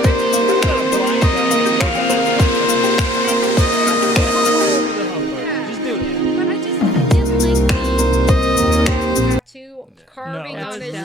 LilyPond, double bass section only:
\new Staff \with { instrumentName = "Double bass section" } { \clef bass \time 4/4 \key c \minor \tempo 4 = 102 f,,2~ f,,8 r4 c,8 | aes,,2~ aes,,8 c,4 ees,8 | r1 | c,2~ c,8 ees,4 bes,,8 | }